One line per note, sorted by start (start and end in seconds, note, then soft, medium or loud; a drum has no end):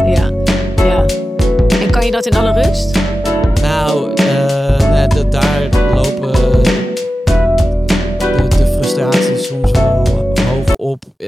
0.00 0.93 F#1 loud
0.00 0.72 E3 medium
0.00 0.72 F#3 medium
0.00 0.73 A3 medium
0.00 0.73 C#4 medium
0.00 0.73 F#4 loud
0.00 0.13 E5 loud
0.16 0.75 C#5 medium
0.16 kick medium
0.16 closed hi-hat medium
0.16 shaker medium
0.46 snare loud
0.46 closed hi-hat medium
0.46 shaker medium
0.77 1.36 E3 medium
0.77 1.36 F#3 medium
0.77 0.98 F#3 medium
0.77 1.36 A3 medium
0.77 1.37 C#4 medium
0.77 0.98 E4 medium
0.77 1.37 F#4 loud
0.77 0.98 A4 loud
0.77 1.36 C#5 medium
0.77 kick medium
0.77 closed hi-hat medium
0.77 shaker medium
0.98 1.07 F#1 medium
1.09 closed hi-hat loud
1.09 shaker medium
1.39 1.97 E3 medium
1.39 1.98 F#3 medium
1.39 1.98 A3 medium
1.39 1.98 C#4 medium
1.39 1.99 F#4 loud
1.39 2.28 B4 medium
1.39 kick medium
1.39 closed hi-hat medium
1.39 shaker medium
1.59 1.69 A1 medium
1.59 kick medium
1.70 snare loud
1.70 closed hi-hat loud
1.70 shaker medium
1.90 kick loud
2.02 closed hi-hat medium
2.02 shaker medium
2.32 3.41 F#1 loud
2.32 3.20 C#3 medium
2.32 3.19 D3 medium
2.32 3.20 F#3 medium
2.32 2.49 F#3 medium
2.32 3.20 A3 medium
2.32 2.49 E4 medium
2.32 3.20 E4 loud
2.32 2.49 A4 loud
2.32 2.60 E5 loud
2.32 kick loud
2.32 closed hi-hat loud
2.32 shaker medium
2.63 3.22 D5 medium
2.63 kick medium
2.63 closed hi-hat medium
2.63 shaker medium
2.93 snare loud
2.93 closed hi-hat medium
2.93 shaker medium
3.24 3.84 C#3 medium
3.24 3.83 D3 loud
3.24 3.83 F#3 medium
3.24 3.68 F#3 loud
3.24 3.83 A3 medium
3.24 3.68 E4 loud
3.24 3.84 E4 loud
3.24 3.68 A4 loud
3.24 3.84 D5 medium
3.24 closed hi-hat medium
3.24 shaker medium
3.44 3.57 A1 medium
3.44 kick medium
3.56 3.82 F#1 loud
3.56 kick medium
3.56 closed hi-hat loud
3.56 shaker medium
3.86 4.45 D3 medium
3.86 4.45 F#3 medium
3.86 4.46 A3 medium
3.86 4.46 C#4 medium
3.86 4.46 E4 loud
3.86 4.76 C#5 medium
3.86 closed hi-hat medium
3.86 shaker medium
4.17 snare loud
4.17 closed hi-hat medium
4.17 shaker medium
4.49 closed hi-hat medium
4.49 shaker medium
4.69 4.78 G#1 medium
4.79 5.88 G1 loud
4.79 5.67 C#3 medium
4.79 4.96 F#3 medium
4.79 5.67 G3 medium
4.79 5.67 A3 medium
4.79 5.68 B3 medium
4.79 4.96 D4 medium
4.79 5.68 F#4 loud
4.79 4.96 A4 medium
4.79 5.08 E5 medium
4.79 kick loud
4.79 closed hi-hat loud
4.79 shaker medium
5.11 5.69 D5 medium
5.11 kick medium
5.11 closed hi-hat medium
5.11 high woodblock medium
5.11 shaker medium
5.41 snare loud
5.41 closed hi-hat medium
5.41 shaker medium
5.71 6.30 D3 medium
5.71 5.93 F#3 loud
5.71 6.30 G3 medium
5.71 6.31 A3 medium
5.71 6.31 B3 medium
5.71 5.93 D4 loud
5.71 6.31 F#4 loud
5.71 5.93 B4 loud
5.71 6.32 D5 medium
5.71 kick loud
5.71 closed hi-hat medium
5.71 shaker medium
5.93 6.02 G1 medium
6.04 closed hi-hat loud
6.04 shaker medium
6.23 high woodblock soft
6.33 6.92 C#3 medium
6.33 6.92 G3 medium
6.33 6.92 A3 medium
6.33 6.93 B3 medium
6.33 6.93 F#4 loud
6.33 7.23 B4 medium
6.33 kick medium
6.33 closed hi-hat medium
6.33 high woodblock medium
6.33 shaker medium
6.54 6.64 A1 medium
6.54 kick medium
6.65 snare loud
6.65 closed hi-hat medium
6.65 shaker medium
6.97 closed hi-hat medium
6.97 shaker medium
7.27 8.36 E1 loud
7.27 8.15 E3 medium
7.27 7.43 G3 medium
7.27 8.15 G3 medium
7.27 8.15 B3 medium
7.27 8.15 D4 medium
7.27 7.43 F#4 medium
7.27 8.16 F#4 loud
7.27 7.43 B4 loud
7.27 7.55 E5 loud
7.27 kick loud
7.27 closed hi-hat loud
7.27 shaker medium
7.58 8.17 D5 medium
7.58 kick medium
7.58 closed hi-hat medium
7.58 shaker medium
7.88 snare loud
7.88 closed hi-hat medium
7.88 shaker medium
8.19 8.78 E3 loud
8.19 8.78 G3 medium
8.19 8.40 G3 loud
8.19 8.79 B3 medium
8.19 8.79 D4 medium
8.19 8.40 F#4 medium
8.19 8.79 F#4 loud
8.19 8.40 B4 loud
8.19 8.79 D5 medium
8.19 closed hi-hat medium
8.19 shaker medium
8.39 8.49 G1 medium
8.39 kick medium
8.51 8.77 E1 loud
8.51 kick loud
8.51 closed hi-hat loud
8.51 shaker medium
8.82 9.40 E3 medium
8.82 9.40 G3 medium
8.82 9.41 B3 medium
8.82 9.41 D4 medium
8.82 9.41 F#4 loud
8.82 9.71 B4 medium
8.82 closed hi-hat medium
8.82 shaker soft
9.12 snare loud
9.12 closed hi-hat medium
9.12 shaker medium
9.44 closed hi-hat medium
9.44 shaker medium
9.64 9.73 G1 medium
9.75 10.75 F#1 loud
9.75 10.62 E3 medium
9.75 10.62 F#3 medium
9.75 9.91 F#3 medium
9.75 10.62 A3 medium
9.75 10.63 C#4 medium
9.75 9.91 E4 medium
9.75 10.63 F#4 loud
9.75 9.91 A4 medium
9.75 10.03 E5 loud
9.75 kick loud
9.75 closed hi-hat loud
9.75 shaker medium
10.06 10.65 C#5 medium
10.06 kick medium
10.06 closed hi-hat medium
10.06 shaker medium
10.36 snare loud
10.36 closed hi-hat medium
10.36 shaker medium
10.67 10.75 E3 medium
10.67 10.75 F#3 medium
10.67 10.75 A3 medium
10.67 10.75 C#4 medium
10.67 10.75 E4 medium
10.67 10.75 F#4 loud
10.67 10.75 A4 loud
10.67 10.75 C#5 medium
10.67 kick loud
10.67 closed hi-hat medium
10.67 shaker medium